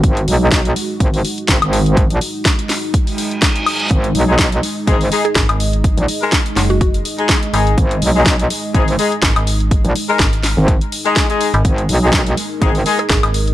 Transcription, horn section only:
X:1
M:4/4
L:1/16
Q:"Swing 16ths" 1/4=124
K:G#m
V:1 name="Horn section"
z16 | z16 | z3 [G,DG] z4 [G,DG] z [G,DG] z4 z | z3 [G,DA] z6 z [G,DG]2 z [G,DG]2 |
z3 [G,DG] z4 [G,DG] z [G,DG] z4 z | z3 [G,DA] z6 z [G,DG]2 [G,DG]2 z | z3 [G,DG] z4 [G,DG] z [G,DG] z4 z |]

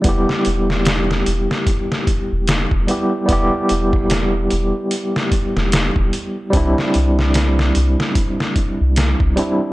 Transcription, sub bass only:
X:1
M:4/4
L:1/16
Q:"Swing 16ths" 1/4=74
K:Em
V:1 name="Sub bass" clef=bass
E,,, z E,,,4 E,,, z4 E,,,2 E,,, z2 | E,,, z E,,,4 E,,, z4 E,,,2 E,,, z2 | C,, z C,,4 C,, z4 C,,2 C,, z2 |]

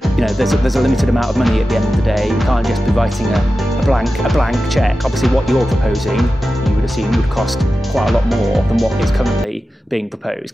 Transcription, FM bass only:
X:1
M:4/4
L:1/16
Q:"Swing 16ths" 1/4=127
K:Gdor
V:1 name="FM bass" clef=bass
G,,,3 G,,,3 G,,,2 G,,,3 G,,,3 G,,,2 | G,,,3 G,,,3 G,,,2 G,,,3 G,,,3 G,,,2 | A,,,3 A,,,3 A,,,2 A,,,3 A,,,3 C,,2 | C,,3 C,,3 C,,2 C,,3 C,,3 C,,2 |
G,,,3 G,,,3 G,,,2 G,,,3 G,,,3 G,,,2 |]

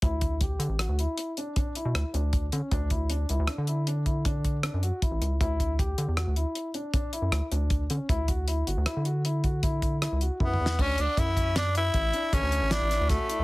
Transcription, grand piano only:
X:1
M:7/4
L:1/8
Q:1/4=156
K:D
V:1 name="Grand piano"
E2 G2 F E2 D D E2 D2 C | D E D E D E D E D2 D F E2 | E2 G2 F E2 D D E2 D2 C | E F E F E F E F E2 E F E2 |
D2 E2 D E2 D D,2 E E F E |]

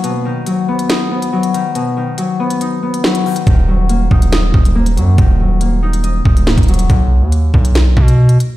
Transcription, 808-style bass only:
X:1
M:4/4
L:1/16
Q:1/4=140
K:Cblyd
V:1 name="808-style bass" clef=bass
z16 | z16 | E,,,6 E,,,4 E,,,4 G,,2 | E,,,8- E,,,2 E,,,2 D,,, E,,,3 |
=B,,,3 ^D,,3 B,,,4 =B,,4 z2 |]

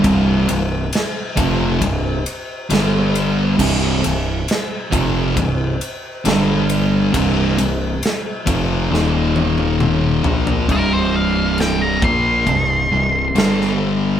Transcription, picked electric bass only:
X:1
M:4/4
L:1/8
Q:1/4=68
K:Cm
V:1 name="Picked electric bass" clef=bass
C,,, C,,, z F,,, C,,, z G,,,2 | C,,, C,,, z F,,, C,,, z G,,,2 | C,,, C,,, z F,,, E,,,3 B,,, | C,,,3 B,,, C,,, C,,, G,,,2 |]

